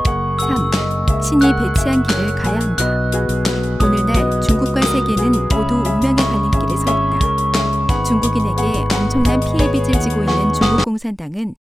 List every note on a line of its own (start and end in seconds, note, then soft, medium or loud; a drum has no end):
0.00 0.41 C#6 medium
0.05 0.53 F#1 medium
0.05 0.33 A#3 medium
0.05 0.33 G#4 medium
0.05 0.33 F#5 medium
0.05 kick loud
0.05 closed hi-hat medium
0.39 0.67 A#3 medium
0.39 0.68 G#4 medium
0.39 0.68 F#5 medium
0.39 1.44 E6 medium
0.39 closed hi-hat medium
0.56 1.04 F#1 medium
0.56 closed hi-hat soft
0.73 1.01 A#3 medium
0.73 1.01 G#4 medium
0.73 1.02 D#5 medium
0.73 snare medium
0.73 clap medium
0.73 closed hi-hat medium
0.91 closed hi-hat soft
1.07 1.72 C#2 medium
1.07 1.35 A#3 medium
1.07 1.35 G#4 medium
1.07 1.36 E5 medium
1.07 kick medium
1.07 closed hi-hat medium
1.24 closed hi-hat soft
1.41 1.69 A#3 medium
1.41 1.69 G#4 medium
1.41 1.70 F#5 medium
1.41 2.07 F#6 medium
1.41 closed hi-hat medium
1.75 2.40 F#1 medium
1.75 2.03 A#3 medium
1.75 2.03 G#4 medium
1.75 2.04 E5 medium
1.75 kick medium
1.75 closed hi-hat medium
1.93 closed hi-hat soft
2.08 2.37 A#3 medium
2.08 2.38 G#4 medium
2.08 2.38 C#5 medium
2.08 2.77 F#6 medium
2.08 snare loud
2.08 clap medium
2.08 closed hi-hat medium
2.28 closed hi-hat soft
2.44 2.76 A#1 medium
2.44 2.71 A#3 medium
2.44 2.72 G#4 medium
2.44 2.72 G#5 medium
2.44 closed hi-hat medium
2.61 closed hi-hat soft
2.78 3.25 B1 medium
2.78 3.77 B2 medium
2.78 3.05 B3 medium
2.78 3.06 F#4 medium
2.78 3.06 D#5 medium
2.78 3.83 F#6 medium
2.78 closed hi-hat medium
3.12 3.39 B3 medium
3.12 3.40 F#4 medium
3.12 3.40 G#4 medium
3.12 closed hi-hat medium
3.29 3.76 B1 medium
3.29 closed hi-hat soft
3.46 3.73 B3 medium
3.46 3.74 F#4 medium
3.46 3.74 B4 medium
3.46 snare medium
3.46 clap medium
3.46 closed hi-hat medium
3.63 closed hi-hat soft
3.80 4.44 B1 medium
3.80 4.08 B3 medium
3.80 4.08 F#4 medium
3.80 4.08 C#5 medium
3.80 4.78 D#6 medium
3.80 kick medium
3.80 closed hi-hat medium
3.97 closed hi-hat soft
4.14 4.42 B3 medium
4.14 4.42 F#4 medium
4.14 4.42 D#5 medium
4.14 kick medium
4.14 closed hi-hat medium
4.32 closed hi-hat soft
4.48 5.12 C#2 medium
4.48 4.76 B3 medium
4.48 4.76 F#4 medium
4.48 4.77 D#5 medium
4.48 kick medium
4.48 closed hi-hat medium
4.66 closed hi-hat soft
4.82 5.09 B3 medium
4.82 5.10 F#4 medium
4.82 5.10 A#4 medium
4.82 5.46 D#6 medium
4.82 snare loud
4.82 clap medium
4.82 closed hi-hat medium
5.16 5.48 B1 medium
5.16 5.44 B3 medium
5.16 5.44 F#4 medium
5.16 5.44 G#4 medium
5.16 closed hi-hat medium
5.33 closed hi-hat soft
5.50 5.98 C#2 loud
5.50 6.49 C#3 medium
5.50 5.78 C#4 medium
5.50 5.78 G#4 medium
5.50 5.78 E5 medium
5.50 6.21 B5 medium
5.50 kick loud
5.50 closed hi-hat medium
5.85 6.12 C#4 medium
5.85 6.12 G#4 medium
5.85 6.12 E5 medium
5.85 closed hi-hat medium
6.01 6.49 C#2 medium
6.01 closed hi-hat soft
6.19 6.46 C#4 medium
6.19 6.46 G#4 medium
6.19 6.46 E5 medium
6.19 6.83 C#6 medium
6.19 snare loud
6.19 clap medium
6.19 closed hi-hat medium
6.53 7.17 G#1 medium
6.53 6.80 C#4 medium
6.53 6.80 G#4 medium
6.53 6.80 E5 medium
6.53 kick medium
6.53 closed hi-hat soft
6.70 closed hi-hat soft
6.87 7.13 C#4 medium
6.87 7.14 G#4 medium
6.87 7.14 E5 medium
6.87 7.20 C#6 medium
6.87 closed hi-hat medium
7.21 7.85 C#2 medium
7.21 7.48 C#4 medium
7.21 7.48 G#4 medium
7.21 7.49 A#4 medium
7.21 7.91 C#6 medium
7.21 kick medium
7.21 closed hi-hat medium
7.38 closed hi-hat soft
7.55 7.82 C#4 medium
7.55 7.82 G#4 medium
7.55 7.82 E5 medium
7.55 snare medium
7.55 clap medium
7.55 closed hi-hat medium
7.73 closed hi-hat soft
7.89 8.21 G#1 medium
7.89 8.87 G#2 medium
7.89 8.43 B3 medium
7.89 8.44 G#4 medium
7.89 8.44 F#5 medium
7.89 9.21 B5 medium
7.89 kick loud
7.89 snare soft
7.89 closed hi-hat medium
8.06 closed hi-hat soft
8.23 8.71 G#1 medium
8.23 closed hi-hat medium
8.40 closed hi-hat soft
8.56 8.84 B3 medium
8.56 8.84 G#4 medium
8.56 8.84 F#5 medium
8.56 closed hi-hat medium
8.74 9.22 G#1 medium
8.74 closed hi-hat soft
8.91 9.18 B3 medium
8.91 9.18 G#4 medium
8.91 9.18 F#5 medium
8.91 snare medium
8.91 clap medium
8.91 closed hi-hat medium
9.25 9.89 G#1 medium
9.25 9.52 B3 medium
9.25 9.52 G#4 medium
9.25 9.53 D#5 medium
9.25 kick medium
9.25 closed hi-hat medium
9.42 closed hi-hat soft
9.59 9.86 B3 loud
9.59 9.86 G#4 medium
9.59 9.86 C#5 loud
9.59 kick medium
9.59 closed hi-hat medium
9.76 closed hi-hat soft
9.93 10.57 D#2 medium
9.93 10.20 B3 medium
9.93 10.20 G#4 medium
9.93 10.20 F#5 medium
9.93 kick medium
9.93 closed hi-hat medium
10.10 closed hi-hat soft
10.27 10.54 B3 medium
10.27 10.54 G#4 medium
10.27 10.54 F#5 medium
10.27 10.63 C#6 medium
10.27 snare soft
10.61 10.84 F#1 medium
10.61 10.84 B3 medium
10.61 10.84 G#4 medium
10.61 10.84 F#5 medium
10.61 10.84 D#6 medium
10.61 snare medium
10.78 snare medium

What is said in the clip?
3. 신이 배치한 길을 가야 한다. 오늘날 중국과 세계는 모두 운명의 갈림길에 서 있다. 중국인에게 엄청난 피해 빚을 지고 있는 중국 공산당은